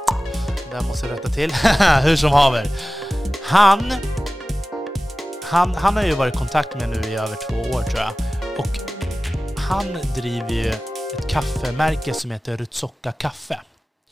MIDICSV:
0, 0, Header, 1, 7, 480
1, 0, Start_track
1, 0, Tempo, 461538
1, 112, Time_signature, 4, 2, 24, 8
1, 12674, End_track
2, 0, Start_track
2, 0, Title_t, "Ambient pad"
2, 0, Program_c, 0, 92
2, 0, Note_on_c, 0, 68, 88
2, 0, Note_on_c, 0, 73, 89
2, 0, Note_on_c, 0, 77, 74
2, 2030, Note_off_c, 0, 68, 0
2, 2031, Note_off_c, 0, 73, 0
2, 2032, Note_on_c, 0, 67, 73
2, 2431, Note_on_c, 0, 72, 79
2, 5632, Note_off_c, 0, 67, 0
2, 5632, Note_off_c, 0, 72, 0
2, 5632, Note_on_c, 0, 68, 91
2, 5816, Note_on_c, 0, 73, 80
2, 9710, Note_on_c, 0, 67, 74
2, 9712, Note_off_c, 0, 68, 0
2, 9712, Note_off_c, 0, 73, 0
2, 10108, Note_on_c, 0, 72, 103
2, 12674, Note_off_c, 0, 67, 0
2, 12674, Note_off_c, 0, 72, 0
2, 12674, Note_off_c, 0, 77, 0
2, 12674, End_track
3, 0, Start_track
3, 0, Title_t, "Synth pluck"
3, 0, Program_c, 1, 84
3, 117, Note_on_c, 1, 73, 83
3, 210, Note_off_c, 1, 73, 0
3, 265, Note_on_c, 1, 73, 78
3, 321, Note_off_c, 1, 73, 0
3, 505, Note_on_c, 1, 73, 94
3, 983, Note_off_c, 1, 73, 0
3, 1078, Note_on_c, 1, 70, 89
3, 1463, Note_off_c, 1, 70, 0
3, 2512, Note_on_c, 1, 72, 94
3, 2659, Note_off_c, 1, 72, 0
3, 3951, Note_on_c, 1, 70, 82
3, 4047, Note_off_c, 1, 70, 0
3, 4101, Note_on_c, 1, 70, 84
3, 4160, Note_off_c, 1, 70, 0
3, 4192, Note_on_c, 1, 67, 93
3, 4339, Note_off_c, 1, 67, 0
3, 4434, Note_on_c, 1, 70, 86
3, 4528, Note_off_c, 1, 70, 0
3, 4581, Note_on_c, 1, 70, 72
3, 4640, Note_off_c, 1, 70, 0
3, 6352, Note_on_c, 1, 75, 93
3, 6499, Note_off_c, 1, 75, 0
3, 7794, Note_on_c, 1, 73, 88
3, 7888, Note_off_c, 1, 73, 0
3, 7944, Note_on_c, 1, 73, 81
3, 8001, Note_off_c, 1, 73, 0
3, 8184, Note_on_c, 1, 73, 97
3, 8662, Note_off_c, 1, 73, 0
3, 8755, Note_on_c, 1, 70, 91
3, 9142, Note_off_c, 1, 70, 0
3, 10195, Note_on_c, 1, 72, 91
3, 10341, Note_off_c, 1, 72, 0
3, 11636, Note_on_c, 1, 70, 87
3, 11729, Note_off_c, 1, 70, 0
3, 11780, Note_on_c, 1, 70, 81
3, 11839, Note_off_c, 1, 70, 0
3, 11873, Note_on_c, 1, 67, 91
3, 12019, Note_off_c, 1, 67, 0
3, 12114, Note_on_c, 1, 70, 89
3, 12208, Note_off_c, 1, 70, 0
3, 12263, Note_on_c, 1, 70, 73
3, 12320, Note_off_c, 1, 70, 0
3, 12674, End_track
4, 0, Start_track
4, 0, Title_t, "FM electric piano"
4, 0, Program_c, 2, 5
4, 113, Note_on_c, 2, 65, 83
4, 113, Note_on_c, 2, 68, 76
4, 113, Note_on_c, 2, 70, 82
4, 113, Note_on_c, 2, 73, 94
4, 320, Note_off_c, 2, 65, 0
4, 321, Note_off_c, 2, 68, 0
4, 321, Note_off_c, 2, 70, 0
4, 321, Note_off_c, 2, 73, 0
4, 501, Note_on_c, 2, 65, 88
4, 501, Note_on_c, 2, 68, 81
4, 501, Note_on_c, 2, 70, 81
4, 501, Note_on_c, 2, 73, 95
4, 598, Note_off_c, 2, 65, 0
4, 598, Note_off_c, 2, 68, 0
4, 598, Note_off_c, 2, 70, 0
4, 598, Note_off_c, 2, 73, 0
4, 1072, Note_on_c, 2, 65, 74
4, 1073, Note_on_c, 2, 68, 71
4, 1073, Note_on_c, 2, 70, 70
4, 1073, Note_on_c, 2, 73, 82
4, 1223, Note_off_c, 2, 65, 0
4, 1223, Note_off_c, 2, 68, 0
4, 1224, Note_off_c, 2, 70, 0
4, 1224, Note_off_c, 2, 73, 0
4, 1701, Note_on_c, 2, 65, 96
4, 1701, Note_on_c, 2, 68, 84
4, 1701, Note_on_c, 2, 70, 84
4, 1701, Note_on_c, 2, 73, 107
4, 1797, Note_off_c, 2, 65, 0
4, 1797, Note_off_c, 2, 68, 0
4, 1798, Note_off_c, 2, 70, 0
4, 1798, Note_off_c, 2, 73, 0
4, 2034, Note_on_c, 2, 62, 75
4, 2034, Note_on_c, 2, 65, 70
4, 2034, Note_on_c, 2, 67, 70
4, 2034, Note_on_c, 2, 70, 80
4, 2184, Note_off_c, 2, 62, 0
4, 2184, Note_off_c, 2, 65, 0
4, 2184, Note_off_c, 2, 67, 0
4, 2184, Note_off_c, 2, 70, 0
4, 2421, Note_on_c, 2, 62, 85
4, 2421, Note_on_c, 2, 65, 81
4, 2421, Note_on_c, 2, 67, 81
4, 2421, Note_on_c, 2, 72, 97
4, 2609, Note_off_c, 2, 62, 0
4, 2609, Note_off_c, 2, 65, 0
4, 2609, Note_off_c, 2, 67, 0
4, 2609, Note_off_c, 2, 72, 0
4, 3233, Note_on_c, 2, 62, 77
4, 3233, Note_on_c, 2, 65, 68
4, 3233, Note_on_c, 2, 67, 68
4, 3233, Note_on_c, 2, 70, 78
4, 3384, Note_off_c, 2, 62, 0
4, 3384, Note_off_c, 2, 65, 0
4, 3384, Note_off_c, 2, 67, 0
4, 3384, Note_off_c, 2, 70, 0
4, 3952, Note_on_c, 2, 62, 84
4, 3952, Note_on_c, 2, 65, 79
4, 3952, Note_on_c, 2, 67, 77
4, 3952, Note_on_c, 2, 70, 93
4, 4160, Note_off_c, 2, 62, 0
4, 4160, Note_off_c, 2, 65, 0
4, 4160, Note_off_c, 2, 67, 0
4, 4160, Note_off_c, 2, 70, 0
4, 4339, Note_on_c, 2, 62, 87
4, 4339, Note_on_c, 2, 65, 82
4, 4339, Note_on_c, 2, 67, 79
4, 4339, Note_on_c, 2, 70, 95
4, 4436, Note_off_c, 2, 70, 0
4, 4437, Note_off_c, 2, 62, 0
4, 4437, Note_off_c, 2, 65, 0
4, 4437, Note_off_c, 2, 67, 0
4, 4911, Note_on_c, 2, 65, 70
4, 4912, Note_on_c, 2, 62, 75
4, 4912, Note_on_c, 2, 67, 73
4, 4912, Note_on_c, 2, 70, 86
4, 5063, Note_off_c, 2, 62, 0
4, 5063, Note_off_c, 2, 65, 0
4, 5063, Note_off_c, 2, 67, 0
4, 5063, Note_off_c, 2, 70, 0
4, 5392, Note_on_c, 2, 62, 76
4, 5392, Note_on_c, 2, 65, 69
4, 5392, Note_on_c, 2, 67, 69
4, 5392, Note_on_c, 2, 70, 85
4, 5543, Note_off_c, 2, 62, 0
4, 5543, Note_off_c, 2, 65, 0
4, 5543, Note_off_c, 2, 67, 0
4, 5543, Note_off_c, 2, 70, 0
4, 5874, Note_on_c, 2, 65, 79
4, 5874, Note_on_c, 2, 68, 68
4, 5874, Note_on_c, 2, 70, 70
4, 5874, Note_on_c, 2, 73, 84
4, 6024, Note_off_c, 2, 65, 0
4, 6024, Note_off_c, 2, 68, 0
4, 6024, Note_off_c, 2, 70, 0
4, 6024, Note_off_c, 2, 73, 0
4, 6260, Note_on_c, 2, 65, 89
4, 6260, Note_on_c, 2, 68, 82
4, 6260, Note_on_c, 2, 70, 78
4, 6260, Note_on_c, 2, 75, 94
4, 6449, Note_off_c, 2, 65, 0
4, 6449, Note_off_c, 2, 68, 0
4, 6449, Note_off_c, 2, 70, 0
4, 6449, Note_off_c, 2, 75, 0
4, 7073, Note_on_c, 2, 65, 74
4, 7073, Note_on_c, 2, 68, 70
4, 7073, Note_on_c, 2, 70, 67
4, 7073, Note_on_c, 2, 73, 85
4, 7224, Note_off_c, 2, 65, 0
4, 7224, Note_off_c, 2, 68, 0
4, 7224, Note_off_c, 2, 70, 0
4, 7224, Note_off_c, 2, 73, 0
4, 7793, Note_on_c, 2, 65, 87
4, 7793, Note_on_c, 2, 68, 78
4, 7793, Note_on_c, 2, 70, 77
4, 7793, Note_on_c, 2, 73, 92
4, 8001, Note_off_c, 2, 65, 0
4, 8001, Note_off_c, 2, 68, 0
4, 8001, Note_off_c, 2, 70, 0
4, 8001, Note_off_c, 2, 73, 0
4, 8181, Note_on_c, 2, 65, 87
4, 8181, Note_on_c, 2, 68, 77
4, 8181, Note_on_c, 2, 70, 81
4, 8182, Note_on_c, 2, 73, 97
4, 8277, Note_off_c, 2, 65, 0
4, 8278, Note_off_c, 2, 68, 0
4, 8278, Note_off_c, 2, 70, 0
4, 8278, Note_off_c, 2, 73, 0
4, 8754, Note_on_c, 2, 65, 77
4, 8754, Note_on_c, 2, 68, 71
4, 8754, Note_on_c, 2, 70, 72
4, 8754, Note_on_c, 2, 73, 89
4, 8904, Note_off_c, 2, 65, 0
4, 8904, Note_off_c, 2, 68, 0
4, 8904, Note_off_c, 2, 70, 0
4, 8904, Note_off_c, 2, 73, 0
4, 9380, Note_on_c, 2, 65, 91
4, 9381, Note_on_c, 2, 68, 85
4, 9381, Note_on_c, 2, 70, 85
4, 9381, Note_on_c, 2, 73, 109
4, 9477, Note_off_c, 2, 65, 0
4, 9477, Note_off_c, 2, 68, 0
4, 9477, Note_off_c, 2, 70, 0
4, 9477, Note_off_c, 2, 73, 0
4, 9712, Note_on_c, 2, 62, 79
4, 9712, Note_on_c, 2, 65, 69
4, 9712, Note_on_c, 2, 67, 68
4, 9712, Note_on_c, 2, 70, 86
4, 9863, Note_off_c, 2, 62, 0
4, 9863, Note_off_c, 2, 65, 0
4, 9863, Note_off_c, 2, 67, 0
4, 9863, Note_off_c, 2, 70, 0
4, 10099, Note_on_c, 2, 67, 82
4, 10099, Note_on_c, 2, 72, 97
4, 10100, Note_on_c, 2, 62, 89
4, 10100, Note_on_c, 2, 65, 82
4, 10288, Note_off_c, 2, 67, 0
4, 10288, Note_off_c, 2, 72, 0
4, 10289, Note_off_c, 2, 62, 0
4, 10289, Note_off_c, 2, 65, 0
4, 10911, Note_on_c, 2, 67, 68
4, 10911, Note_on_c, 2, 70, 84
4, 10912, Note_on_c, 2, 62, 74
4, 10912, Note_on_c, 2, 65, 66
4, 11063, Note_off_c, 2, 62, 0
4, 11063, Note_off_c, 2, 65, 0
4, 11063, Note_off_c, 2, 67, 0
4, 11063, Note_off_c, 2, 70, 0
4, 11632, Note_on_c, 2, 62, 87
4, 11632, Note_on_c, 2, 65, 78
4, 11632, Note_on_c, 2, 67, 79
4, 11632, Note_on_c, 2, 70, 94
4, 11840, Note_off_c, 2, 62, 0
4, 11840, Note_off_c, 2, 65, 0
4, 11840, Note_off_c, 2, 67, 0
4, 11840, Note_off_c, 2, 70, 0
4, 12019, Note_on_c, 2, 62, 86
4, 12019, Note_on_c, 2, 65, 80
4, 12019, Note_on_c, 2, 67, 81
4, 12019, Note_on_c, 2, 70, 95
4, 12117, Note_off_c, 2, 62, 0
4, 12117, Note_off_c, 2, 65, 0
4, 12117, Note_off_c, 2, 67, 0
4, 12117, Note_off_c, 2, 70, 0
4, 12591, Note_on_c, 2, 70, 83
4, 12592, Note_on_c, 2, 62, 76
4, 12592, Note_on_c, 2, 65, 69
4, 12592, Note_on_c, 2, 67, 71
4, 12674, Note_off_c, 2, 62, 0
4, 12674, Note_off_c, 2, 65, 0
4, 12674, Note_off_c, 2, 67, 0
4, 12674, Note_off_c, 2, 70, 0
4, 12674, End_track
5, 0, Start_track
5, 0, Title_t, "FM bass"
5, 0, Program_c, 3, 39
5, 112, Note_on_c, 3, 34, 90
5, 309, Note_off_c, 3, 34, 0
5, 352, Note_on_c, 3, 34, 82
5, 465, Note_off_c, 3, 34, 0
5, 501, Note_on_c, 3, 34, 85
5, 571, Note_off_c, 3, 34, 0
5, 834, Note_on_c, 3, 34, 104
5, 946, Note_off_c, 3, 34, 0
5, 1312, Note_on_c, 3, 34, 91
5, 1425, Note_off_c, 3, 34, 0
5, 1700, Note_on_c, 3, 32, 84
5, 1870, Note_off_c, 3, 32, 0
5, 1940, Note_on_c, 3, 32, 100
5, 2010, Note_off_c, 3, 32, 0
5, 2032, Note_on_c, 3, 31, 96
5, 2229, Note_off_c, 3, 31, 0
5, 2273, Note_on_c, 3, 31, 83
5, 2385, Note_off_c, 3, 31, 0
5, 2420, Note_on_c, 3, 31, 88
5, 2491, Note_off_c, 3, 31, 0
5, 2751, Note_on_c, 3, 31, 99
5, 2865, Note_off_c, 3, 31, 0
5, 3380, Note_on_c, 3, 36, 86
5, 3450, Note_off_c, 3, 36, 0
5, 3953, Note_on_c, 3, 31, 95
5, 4149, Note_off_c, 3, 31, 0
5, 4193, Note_on_c, 3, 31, 83
5, 4306, Note_off_c, 3, 31, 0
5, 4341, Note_on_c, 3, 31, 85
5, 4411, Note_off_c, 3, 31, 0
5, 4673, Note_on_c, 3, 31, 104
5, 4786, Note_off_c, 3, 31, 0
5, 5152, Note_on_c, 3, 31, 92
5, 5265, Note_off_c, 3, 31, 0
5, 5872, Note_on_c, 3, 34, 96
5, 6068, Note_off_c, 3, 34, 0
5, 6113, Note_on_c, 3, 34, 83
5, 6226, Note_off_c, 3, 34, 0
5, 6261, Note_on_c, 3, 34, 91
5, 6331, Note_off_c, 3, 34, 0
5, 6592, Note_on_c, 3, 34, 105
5, 6705, Note_off_c, 3, 34, 0
5, 7222, Note_on_c, 3, 39, 82
5, 7292, Note_off_c, 3, 39, 0
5, 7793, Note_on_c, 3, 34, 95
5, 7989, Note_off_c, 3, 34, 0
5, 8034, Note_on_c, 3, 34, 83
5, 8146, Note_off_c, 3, 34, 0
5, 8181, Note_on_c, 3, 34, 86
5, 8251, Note_off_c, 3, 34, 0
5, 8513, Note_on_c, 3, 34, 101
5, 8626, Note_off_c, 3, 34, 0
5, 9382, Note_on_c, 3, 41, 96
5, 9473, Note_on_c, 3, 32, 91
5, 9488, Note_off_c, 3, 41, 0
5, 9619, Note_on_c, 3, 41, 98
5, 9635, Note_off_c, 3, 32, 0
5, 9690, Note_off_c, 3, 41, 0
5, 9713, Note_on_c, 3, 31, 94
5, 9909, Note_off_c, 3, 31, 0
5, 9953, Note_on_c, 3, 31, 86
5, 10065, Note_off_c, 3, 31, 0
5, 10102, Note_on_c, 3, 31, 86
5, 10172, Note_off_c, 3, 31, 0
5, 10433, Note_on_c, 3, 31, 103
5, 10545, Note_off_c, 3, 31, 0
5, 11061, Note_on_c, 3, 36, 81
5, 11131, Note_off_c, 3, 36, 0
5, 11632, Note_on_c, 3, 31, 95
5, 11829, Note_off_c, 3, 31, 0
5, 11873, Note_on_c, 3, 31, 84
5, 11986, Note_off_c, 3, 31, 0
5, 12020, Note_on_c, 3, 31, 90
5, 12090, Note_off_c, 3, 31, 0
5, 12352, Note_on_c, 3, 31, 106
5, 12465, Note_off_c, 3, 31, 0
5, 12674, End_track
6, 0, Start_track
6, 0, Title_t, "Swell"
6, 0, Program_c, 4, 103
6, 8753, Note_on_c, 4, 60, 61
6, 9713, Note_off_c, 4, 60, 0
6, 12674, End_track
7, 0, Start_track
7, 0, Title_t, "Drums"
7, 113, Note_on_c, 9, 36, 122
7, 217, Note_off_c, 9, 36, 0
7, 354, Note_on_c, 9, 46, 95
7, 458, Note_off_c, 9, 46, 0
7, 501, Note_on_c, 9, 36, 101
7, 502, Note_on_c, 9, 37, 53
7, 594, Note_on_c, 9, 38, 115
7, 605, Note_off_c, 9, 36, 0
7, 606, Note_off_c, 9, 37, 0
7, 698, Note_off_c, 9, 38, 0
7, 742, Note_on_c, 9, 37, 65
7, 833, Note_on_c, 9, 46, 87
7, 846, Note_off_c, 9, 37, 0
7, 937, Note_off_c, 9, 46, 0
7, 981, Note_on_c, 9, 36, 63
7, 1085, Note_off_c, 9, 36, 0
7, 1222, Note_on_c, 9, 37, 66
7, 1312, Note_on_c, 9, 46, 97
7, 1313, Note_on_c, 9, 36, 105
7, 1326, Note_off_c, 9, 37, 0
7, 1416, Note_off_c, 9, 46, 0
7, 1417, Note_off_c, 9, 36, 0
7, 1553, Note_on_c, 9, 38, 115
7, 1657, Note_off_c, 9, 38, 0
7, 1793, Note_on_c, 9, 46, 85
7, 1897, Note_off_c, 9, 46, 0
7, 2032, Note_on_c, 9, 36, 117
7, 2136, Note_off_c, 9, 36, 0
7, 2181, Note_on_c, 9, 42, 36
7, 2273, Note_on_c, 9, 46, 98
7, 2285, Note_off_c, 9, 42, 0
7, 2377, Note_off_c, 9, 46, 0
7, 2420, Note_on_c, 9, 36, 102
7, 2422, Note_on_c, 9, 37, 52
7, 2422, Note_on_c, 9, 42, 64
7, 2513, Note_on_c, 9, 38, 111
7, 2524, Note_off_c, 9, 36, 0
7, 2526, Note_off_c, 9, 37, 0
7, 2526, Note_off_c, 9, 42, 0
7, 2617, Note_off_c, 9, 38, 0
7, 2661, Note_on_c, 9, 37, 64
7, 2753, Note_on_c, 9, 46, 90
7, 2765, Note_off_c, 9, 37, 0
7, 2857, Note_off_c, 9, 46, 0
7, 2901, Note_on_c, 9, 42, 65
7, 3005, Note_off_c, 9, 42, 0
7, 3141, Note_on_c, 9, 37, 65
7, 3232, Note_on_c, 9, 36, 100
7, 3234, Note_on_c, 9, 46, 98
7, 3245, Note_off_c, 9, 37, 0
7, 3336, Note_off_c, 9, 36, 0
7, 3338, Note_off_c, 9, 46, 0
7, 3381, Note_on_c, 9, 42, 63
7, 3473, Note_on_c, 9, 38, 109
7, 3485, Note_off_c, 9, 42, 0
7, 3577, Note_off_c, 9, 38, 0
7, 3621, Note_on_c, 9, 42, 51
7, 3712, Note_on_c, 9, 46, 88
7, 3725, Note_off_c, 9, 42, 0
7, 3816, Note_off_c, 9, 46, 0
7, 3861, Note_on_c, 9, 42, 65
7, 3952, Note_on_c, 9, 36, 112
7, 3965, Note_off_c, 9, 42, 0
7, 4056, Note_off_c, 9, 36, 0
7, 4102, Note_on_c, 9, 42, 37
7, 4193, Note_on_c, 9, 46, 100
7, 4206, Note_off_c, 9, 42, 0
7, 4297, Note_off_c, 9, 46, 0
7, 4340, Note_on_c, 9, 36, 97
7, 4342, Note_on_c, 9, 37, 51
7, 4342, Note_on_c, 9, 42, 65
7, 4434, Note_on_c, 9, 38, 109
7, 4444, Note_off_c, 9, 36, 0
7, 4446, Note_off_c, 9, 37, 0
7, 4446, Note_off_c, 9, 42, 0
7, 4538, Note_off_c, 9, 38, 0
7, 4581, Note_on_c, 9, 37, 62
7, 4672, Note_on_c, 9, 46, 92
7, 4685, Note_off_c, 9, 37, 0
7, 4776, Note_off_c, 9, 46, 0
7, 4821, Note_on_c, 9, 42, 67
7, 4925, Note_off_c, 9, 42, 0
7, 5061, Note_on_c, 9, 37, 64
7, 5152, Note_on_c, 9, 36, 97
7, 5154, Note_on_c, 9, 46, 102
7, 5165, Note_off_c, 9, 37, 0
7, 5256, Note_off_c, 9, 36, 0
7, 5258, Note_off_c, 9, 46, 0
7, 5302, Note_on_c, 9, 42, 66
7, 5394, Note_on_c, 9, 38, 108
7, 5406, Note_off_c, 9, 42, 0
7, 5498, Note_off_c, 9, 38, 0
7, 5542, Note_on_c, 9, 42, 53
7, 5635, Note_on_c, 9, 46, 88
7, 5646, Note_off_c, 9, 42, 0
7, 5739, Note_off_c, 9, 46, 0
7, 5783, Note_on_c, 9, 42, 69
7, 5872, Note_on_c, 9, 36, 114
7, 5887, Note_off_c, 9, 42, 0
7, 5976, Note_off_c, 9, 36, 0
7, 6023, Note_on_c, 9, 42, 37
7, 6114, Note_on_c, 9, 46, 103
7, 6127, Note_off_c, 9, 42, 0
7, 6218, Note_off_c, 9, 46, 0
7, 6260, Note_on_c, 9, 36, 100
7, 6262, Note_on_c, 9, 37, 52
7, 6262, Note_on_c, 9, 42, 67
7, 6353, Note_on_c, 9, 38, 105
7, 6364, Note_off_c, 9, 36, 0
7, 6366, Note_off_c, 9, 37, 0
7, 6366, Note_off_c, 9, 42, 0
7, 6457, Note_off_c, 9, 38, 0
7, 6501, Note_on_c, 9, 37, 64
7, 6592, Note_on_c, 9, 46, 94
7, 6605, Note_off_c, 9, 37, 0
7, 6696, Note_off_c, 9, 46, 0
7, 6741, Note_on_c, 9, 42, 69
7, 6845, Note_off_c, 9, 42, 0
7, 6981, Note_on_c, 9, 37, 67
7, 7072, Note_on_c, 9, 36, 100
7, 7073, Note_on_c, 9, 46, 105
7, 7085, Note_off_c, 9, 37, 0
7, 7176, Note_off_c, 9, 36, 0
7, 7177, Note_off_c, 9, 46, 0
7, 7222, Note_on_c, 9, 42, 66
7, 7313, Note_on_c, 9, 38, 109
7, 7326, Note_off_c, 9, 42, 0
7, 7417, Note_off_c, 9, 38, 0
7, 7463, Note_on_c, 9, 42, 53
7, 7555, Note_on_c, 9, 46, 95
7, 7567, Note_off_c, 9, 42, 0
7, 7659, Note_off_c, 9, 46, 0
7, 7702, Note_on_c, 9, 42, 67
7, 7793, Note_on_c, 9, 36, 116
7, 7806, Note_off_c, 9, 42, 0
7, 7897, Note_off_c, 9, 36, 0
7, 7942, Note_on_c, 9, 42, 38
7, 8034, Note_on_c, 9, 46, 107
7, 8046, Note_off_c, 9, 42, 0
7, 8138, Note_off_c, 9, 46, 0
7, 8181, Note_on_c, 9, 36, 103
7, 8182, Note_on_c, 9, 37, 55
7, 8182, Note_on_c, 9, 42, 66
7, 8274, Note_on_c, 9, 38, 108
7, 8285, Note_off_c, 9, 36, 0
7, 8286, Note_off_c, 9, 37, 0
7, 8286, Note_off_c, 9, 42, 0
7, 8378, Note_off_c, 9, 38, 0
7, 8422, Note_on_c, 9, 37, 67
7, 8422, Note_on_c, 9, 42, 38
7, 8513, Note_on_c, 9, 46, 94
7, 8526, Note_off_c, 9, 37, 0
7, 8526, Note_off_c, 9, 42, 0
7, 8617, Note_off_c, 9, 46, 0
7, 8661, Note_on_c, 9, 36, 59
7, 8662, Note_on_c, 9, 42, 67
7, 8765, Note_off_c, 9, 36, 0
7, 8766, Note_off_c, 9, 42, 0
7, 8903, Note_on_c, 9, 37, 67
7, 8994, Note_on_c, 9, 36, 98
7, 8994, Note_on_c, 9, 46, 105
7, 9007, Note_off_c, 9, 37, 0
7, 9098, Note_off_c, 9, 36, 0
7, 9098, Note_off_c, 9, 46, 0
7, 9142, Note_on_c, 9, 42, 64
7, 9234, Note_on_c, 9, 38, 107
7, 9246, Note_off_c, 9, 42, 0
7, 9338, Note_off_c, 9, 38, 0
7, 9382, Note_on_c, 9, 36, 60
7, 9382, Note_on_c, 9, 39, 70
7, 9382, Note_on_c, 9, 42, 53
7, 9475, Note_on_c, 9, 46, 96
7, 9486, Note_off_c, 9, 36, 0
7, 9486, Note_off_c, 9, 39, 0
7, 9486, Note_off_c, 9, 42, 0
7, 9579, Note_off_c, 9, 46, 0
7, 9623, Note_on_c, 9, 39, 94
7, 9623, Note_on_c, 9, 42, 64
7, 9714, Note_on_c, 9, 36, 113
7, 9727, Note_off_c, 9, 39, 0
7, 9727, Note_off_c, 9, 42, 0
7, 9818, Note_off_c, 9, 36, 0
7, 9862, Note_on_c, 9, 42, 38
7, 9953, Note_on_c, 9, 46, 104
7, 9966, Note_off_c, 9, 42, 0
7, 10057, Note_off_c, 9, 46, 0
7, 10101, Note_on_c, 9, 36, 99
7, 10102, Note_on_c, 9, 37, 56
7, 10102, Note_on_c, 9, 42, 64
7, 10193, Note_on_c, 9, 38, 117
7, 10205, Note_off_c, 9, 36, 0
7, 10206, Note_off_c, 9, 37, 0
7, 10206, Note_off_c, 9, 42, 0
7, 10297, Note_off_c, 9, 38, 0
7, 10340, Note_on_c, 9, 37, 72
7, 10432, Note_on_c, 9, 46, 97
7, 10444, Note_off_c, 9, 37, 0
7, 10536, Note_off_c, 9, 46, 0
7, 10580, Note_on_c, 9, 42, 64
7, 10684, Note_off_c, 9, 42, 0
7, 10820, Note_on_c, 9, 37, 71
7, 10912, Note_on_c, 9, 46, 106
7, 10913, Note_on_c, 9, 36, 103
7, 10924, Note_off_c, 9, 37, 0
7, 11016, Note_off_c, 9, 46, 0
7, 11017, Note_off_c, 9, 36, 0
7, 11061, Note_on_c, 9, 42, 63
7, 11152, Note_on_c, 9, 38, 119
7, 11165, Note_off_c, 9, 42, 0
7, 11256, Note_off_c, 9, 38, 0
7, 11301, Note_on_c, 9, 42, 51
7, 11393, Note_on_c, 9, 46, 95
7, 11405, Note_off_c, 9, 42, 0
7, 11497, Note_off_c, 9, 46, 0
7, 11541, Note_on_c, 9, 42, 65
7, 11632, Note_on_c, 9, 36, 122
7, 11645, Note_off_c, 9, 42, 0
7, 11736, Note_off_c, 9, 36, 0
7, 11781, Note_on_c, 9, 42, 36
7, 11873, Note_on_c, 9, 46, 102
7, 11885, Note_off_c, 9, 42, 0
7, 11977, Note_off_c, 9, 46, 0
7, 12020, Note_on_c, 9, 36, 105
7, 12022, Note_on_c, 9, 37, 59
7, 12022, Note_on_c, 9, 42, 60
7, 12114, Note_on_c, 9, 38, 114
7, 12124, Note_off_c, 9, 36, 0
7, 12126, Note_off_c, 9, 37, 0
7, 12126, Note_off_c, 9, 42, 0
7, 12218, Note_off_c, 9, 38, 0
7, 12262, Note_on_c, 9, 37, 72
7, 12353, Note_on_c, 9, 46, 89
7, 12366, Note_off_c, 9, 37, 0
7, 12457, Note_off_c, 9, 46, 0
7, 12502, Note_on_c, 9, 42, 64
7, 12606, Note_off_c, 9, 42, 0
7, 12674, End_track
0, 0, End_of_file